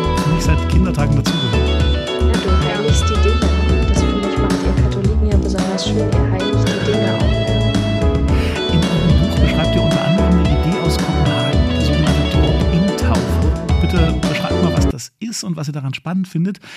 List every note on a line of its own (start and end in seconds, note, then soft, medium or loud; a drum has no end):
0.00 0.36 B3 medium
0.00 0.37 D4 medium
0.00 0.69 E4 medium
0.00 0.37 F#4 medium
0.00 0.37 A4 medium
0.00 closed hi-hat medium
0.04 0.15 E1 loud
0.17 snare loud
0.17 clap medium
0.17 closed hi-hat medium
0.17 tambourine loud
0.31 0.46 E1 loud
0.31 closed hi-hat soft
0.45 0.73 E2 loud
0.45 kick medium
0.45 closed hi-hat medium
0.58 closed hi-hat medium
0.72 0.94 B1 loud
0.72 kick loud
0.72 closed hi-hat medium
0.85 closed hi-hat soft
0.99 1.20 A1 loud
0.99 closed hi-hat medium
1.12 closed hi-hat medium
1.26 1.53 B4 medium
1.26 snare loud
1.26 clap loud
1.26 closed hi-hat medium
1.26 tambourine medium
1.53 1.96 D2 loud
1.53 1.96 B3 medium
1.53 1.96 E4 medium
1.53 1.96 F#4 medium
1.53 1.97 A4 medium
1.53 1.66 A4 loud
1.53 closed hi-hat medium
1.66 1.81 C#5 medium
1.66 closed hi-hat soft
1.80 1.93 B4 loud
1.80 kick loud
1.80 closed hi-hat loud
1.94 2.07 D5 loud
2.07 2.53 B3 medium
2.07 2.53 E4 medium
2.07 2.53 F#4 medium
2.07 2.53 A4 medium
2.07 2.15 C#5 loud
2.07 closed hi-hat medium
2.20 2.31 D2 loud
2.20 closed hi-hat soft
2.34 2.40 B4 medium
2.34 snare loud
2.34 clap medium
2.34 closed hi-hat loud
2.34 tambourine loud
2.47 2.58 D2 loud
2.47 2.62 A4 medium
2.47 closed hi-hat soft
2.61 2.90 D3 loud
2.61 2.89 C#5 medium
2.61 closed hi-hat medium
2.75 closed hi-hat soft
2.88 3.10 E2 loud
2.88 3.02 B4 medium
2.88 kick loud
2.88 closed hi-hat medium
3.02 3.15 A4 medium
3.02 closed hi-hat soft
3.15 3.37 D2 medium
3.15 4.01 A4 medium
3.15 closed hi-hat medium
3.28 closed hi-hat medium
3.42 3.71 D2 medium
3.42 snare loud
3.42 clap medium
3.42 closed hi-hat medium
3.42 tambourine medium
3.69 3.91 A#1 loud
3.69 3.81 B3 medium
3.69 3.81 E4 medium
3.69 3.81 F#4 medium
3.69 3.81 A4 medium
3.69 kick medium
3.69 closed hi-hat medium
3.82 kick medium
3.82 closed hi-hat soft
3.96 4.18 B1 loud
3.96 4.07 C#4 medium
3.96 4.08 D4 medium
3.96 4.08 F#4 medium
3.96 4.08 A4 medium
3.96 kick loud
3.96 closed hi-hat loud
4.01 4.47 G#4 medium
4.10 closed hi-hat soft
4.23 4.69 C#4 medium
4.23 4.69 D4 medium
4.23 4.69 F#4 medium
4.23 4.69 A4 loud
4.23 closed hi-hat medium
4.36 4.48 B1 loud
4.36 closed hi-hat medium
4.50 snare loud
4.50 clap medium
4.50 closed hi-hat loud
4.50 tambourine loud
4.64 4.75 B1 loud
4.64 closed hi-hat soft
4.77 4.99 B2 loud
4.77 kick medium
4.77 closed hi-hat medium
4.91 closed hi-hat soft
5.04 5.26 D2 loud
5.04 kick loud
5.04 closed hi-hat loud
5.31 5.53 B1 medium
5.31 kick loud
5.31 closed hi-hat medium
5.45 closed hi-hat medium
5.58 5.72 C#5 medium
5.58 5.71 F#5 medium
5.58 snare loud
5.58 clap medium
5.58 closed hi-hat medium
5.58 tambourine medium
5.72 5.98 B4 medium
5.72 5.98 E5 medium
5.72 closed hi-hat soft
5.86 6.07 G#1 medium
5.86 open hi-hat medium
5.99 6.25 A4 medium
5.99 6.25 D5 medium
5.99 closed hi-hat soft
6.12 6.34 A1 loud
6.12 8.27 C#3 medium
6.12 8.26 G#3 medium
6.12 10.14 A3 medium
6.12 6.24 B3 medium
6.12 6.24 C#4 medium
6.12 8.27 E4 loud
6.12 6.24 E4 medium
6.12 6.24 G#4 loud
6.12 kick loud
6.12 closed hi-hat loud
6.39 6.85 B3 medium
6.39 6.85 C#4 medium
6.39 6.85 E4 medium
6.39 6.85 G#4 medium
6.39 6.48 B4 medium
6.39 closed hi-hat medium
6.53 6.64 A1 loud
6.53 closed hi-hat soft
6.66 6.93 C#5 medium
6.66 snare loud
6.66 clap medium
6.66 closed hi-hat medium
6.66 tambourine loud
6.80 6.91 A1 loud
6.80 closed hi-hat soft
6.93 7.15 A2 loud
6.93 7.20 E5 medium
6.93 closed hi-hat medium
7.07 closed hi-hat medium
7.20 7.42 A1 loud
7.20 7.98 E5 loud
7.20 kick loud
7.20 closed hi-hat medium
7.34 closed hi-hat soft
7.47 7.69 A1 loud
7.47 closed hi-hat medium
7.61 closed hi-hat medium
7.74 7.96 G#1 medium
7.74 snare loud
7.74 clap loud
7.74 closed hi-hat medium
7.74 tambourine medium
8.01 8.23 D#1 medium
8.01 8.13 B3 medium
8.01 8.13 C#4 medium
8.01 8.13 E4 medium
8.01 8.13 G#4 medium
8.01 kick medium
8.01 closed hi-hat medium
8.15 kick medium
8.15 closed hi-hat soft
8.28 8.50 E1 loud
8.28 14.73 D3 medium
8.28 14.73 F#3 medium
8.28 8.40 B3 medium
8.28 8.40 D4 medium
8.28 14.73 E4 medium
8.28 8.40 F#4 medium
8.28 8.40 A4 medium
8.28 kick loud
8.28 closed hi-hat medium
8.55 9.01 B3 medium
8.55 9.01 D4 medium
8.55 9.01 F#4 medium
8.55 9.02 A4 medium
8.55 8.84 B4 medium
8.55 closed hi-hat medium
8.69 8.80 E1 loud
8.69 closed hi-hat medium
8.82 9.08 C#5 medium
8.82 snare loud
8.82 clap medium
8.82 closed hi-hat medium
8.82 tambourine loud
8.96 9.11 E1 loud
8.96 closed hi-hat soft
9.09 9.38 E2 loud
9.09 9.37 D5 medium
9.09 kick loud
9.09 closed hi-hat medium
9.23 closed hi-hat medium
9.37 9.59 B1 loud
9.37 10.14 E5 loud
9.37 kick loud
9.37 closed hi-hat medium
9.51 closed hi-hat soft
9.63 9.85 A1 loud
9.63 closed hi-hat medium
9.78 closed hi-hat medium
9.91 snare loud
9.91 clap loud
9.91 closed hi-hat medium
9.91 tambourine medium
10.18 10.61 D2 loud
10.18 10.61 B3 loud
10.18 12.59 B3 medium
10.18 10.61 E4 medium
10.18 10.61 F#4 medium
10.18 10.61 A4 loud
10.18 closed hi-hat medium
10.32 closed hi-hat medium
10.45 11.22 F#5 loud
10.45 kick loud
10.45 closed hi-hat medium
10.71 11.17 B3 medium
10.71 11.17 E4 medium
10.71 11.18 F#4 medium
10.71 11.18 A4 medium
10.71 closed hi-hat medium
10.85 10.96 D2 medium
10.85 closed hi-hat medium
10.99 snare loud
10.99 clap medium
10.99 closed hi-hat loud
10.99 tambourine loud
11.12 11.23 D2 loud
11.12 closed hi-hat soft
11.26 11.54 D3 medium
11.26 11.51 E5 medium
11.26 closed hi-hat medium
11.40 closed hi-hat medium
11.53 11.81 E2 loud
11.53 11.70 D5 loud
11.53 kick loud
11.53 closed hi-hat medium
11.67 11.89 C#5 medium
11.67 closed hi-hat soft
11.80 12.02 D2 medium
11.80 closed hi-hat medium
11.89 12.02 D5 medium
11.93 closed hi-hat medium
12.04 12.29 D2 medium
12.04 12.07 D#5 medium
12.04 12.24 E5 loud
12.04 snare loud
12.04 clap loud
12.04 closed hi-hat medium
12.08 tambourine medium
12.25 12.43 C#5 medium
12.33 12.56 D#2 medium
12.33 12.45 B3 medium
12.33 12.45 E4 medium
12.33 12.45 F#4 medium
12.33 12.46 A4 medium
12.33 kick loud
12.33 closed hi-hat medium
12.43 12.93 D5 medium
12.47 kick medium
12.47 closed hi-hat soft
12.60 12.83 E2 loud
12.60 14.75 A3 medium
12.60 12.72 B3 medium
12.60 12.72 D4 medium
12.60 12.72 F#4 medium
12.60 12.72 A4 medium
12.60 kick loud
12.60 closed hi-hat loud
12.75 closed hi-hat soft
12.88 13.34 B3 medium
12.88 13.34 D4 medium
12.88 13.34 F#4 medium
12.88 13.34 A4 medium
12.88 closed hi-hat medium
13.01 13.12 E2 loud
13.01 closed hi-hat medium
13.15 snare loud
13.15 clap medium
13.15 closed hi-hat loud
13.15 tambourine loud
13.29 13.43 E2 loud
13.29 closed hi-hat soft
13.42 13.64 E3 loud
13.42 kick medium
13.42 closed hi-hat medium
13.56 closed hi-hat medium
13.69 13.91 E2 loud
13.69 13.95 F#5 loud
13.69 kick loud
13.69 closed hi-hat medium
13.96 14.18 B1 loud
13.96 14.05 E5 medium
13.96 kick loud
13.96 closed hi-hat medium
14.09 closed hi-hat medium
14.23 14.75 D5 medium
14.23 snare loud
14.23 clap loud
14.23 closed hi-hat medium
14.23 tambourine medium
14.37 closed hi-hat soft
14.50 14.72 F2 loud
14.50 14.62 B3 medium
14.50 14.62 D4 medium
14.50 14.62 F#4 medium
14.50 14.62 A4 medium
14.50 open hi-hat medium
14.63 closed hi-hat soft
14.77 14.91 F#2 loud
14.77 14.91 A3 medium
14.77 14.91 C#4 medium
14.77 14.91 E4 medium
14.77 14.84 F#4 medium
14.77 kick loud
14.77 closed hi-hat medium
14.85 14.91 G#4 medium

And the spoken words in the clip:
für mich seit Kindertagen dazugehört. Ja, du heiligst ja. die Dinge, ne? Das finde ich, macht ihr Katholiken ja besonders schön. Ihr heiligt die Dinge auch, ja. In eurem Buch beschreibt ihr unter anderem eine Idee aus Kopenhagen, die sogenannte Drop-in-Taufe. Bitte beschreibt mal, was das ist und was ihr daran spannend findet.